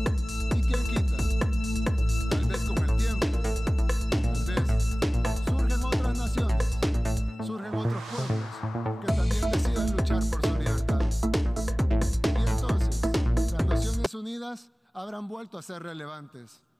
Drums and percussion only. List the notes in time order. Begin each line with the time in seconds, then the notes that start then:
0.06 kick, cross-stick, closed hi-hat
0.18 closed hi-hat
0.29 open hi-hat
0.40 closed hi-hat
0.51 kick, closed hi-hat
0.63 closed hi-hat
0.74 cross-stick, open hi-hat
0.85 closed hi-hat
0.96 kick, closed hi-hat
1.08 closed hi-hat
1.19 kick, open hi-hat
1.30 closed hi-hat
1.41 kick, cross-stick, closed hi-hat
1.53 closed hi-hat
1.64 open hi-hat
1.76 closed hi-hat
1.86 kick, cross-stick, closed hi-hat
1.98 closed hi-hat
2.09 open hi-hat
2.21 closed hi-hat
2.31 kick, snare, closed hi-hat
2.43 closed hi-hat
2.54 cross-stick, open hi-hat
2.66 closed hi-hat
2.77 kick, closed hi-hat
2.88 closed hi-hat
2.99 open hi-hat
3.11 closed hi-hat
3.22 kick, cross-stick, snare, closed hi-hat
3.33 closed hi-hat
3.44 open hi-hat
3.56 closed hi-hat
3.67 kick, closed hi-hat
3.79 closed hi-hat
3.89 cross-stick, open hi-hat
4.01 closed hi-hat
4.12 kick, snare, closed hi-hat
4.24 closed hi-hat
4.35 open hi-hat
4.46 closed hi-hat
4.57 kick, cross-stick, closed hi-hat
4.69 closed hi-hat
4.80 open hi-hat
4.91 closed hi-hat
5.02 kick, snare, closed hi-hat
5.14 closed hi-hat
5.25 cross-stick, open hi-hat
5.36 closed hi-hat
5.47 kick, closed hi-hat
5.59 closed hi-hat
5.70 open hi-hat
5.81 closed hi-hat
5.92 kick, cross-stick, snare, closed hi-hat
6.04 closed hi-hat
6.15 open hi-hat
6.27 closed hi-hat
6.38 kick, closed hi-hat
6.49 closed hi-hat
6.60 cross-stick, open hi-hat
6.72 closed hi-hat
6.83 kick, snare, closed hi-hat
6.94 closed hi-hat
7.05 open hi-hat
7.17 closed hi-hat
9.08 kick, closed hi-hat, crash
9.31 cross-stick, open hi-hat
9.42 closed hi-hat
9.53 kick, snare, closed hi-hat
9.65 cross-stick
9.76 open hi-hat
9.88 closed hi-hat
9.98 kick, cross-stick, closed hi-hat
10.21 open hi-hat
10.33 cross-stick, closed hi-hat
10.44 kick, snare, closed hi-hat
10.66 cross-stick, open hi-hat
10.78 closed hi-hat
10.89 kick, closed hi-hat
11.00 cross-stick, snare
11.11 open hi-hat
11.23 closed hi-hat
11.34 kick, cross-stick, snare, closed hi-hat
11.56 open hi-hat
11.68 cross-stick, closed hi-hat
11.79 kick, closed hi-hat
12.01 kick, cross-stick, open hi-hat
12.13 closed hi-hat
12.24 kick, snare, closed hi-hat
12.36 cross-stick
12.47 open hi-hat
12.58 closed hi-hat
12.69 kick, cross-stick, closed hi-hat
12.92 open hi-hat
13.03 cross-stick, closed hi-hat
13.14 kick, snare, closed hi-hat
13.37 cross-stick, open hi-hat
13.48 closed hi-hat
13.59 kick, closed hi-hat
13.71 cross-stick
13.82 open hi-hat
13.94 closed hi-hat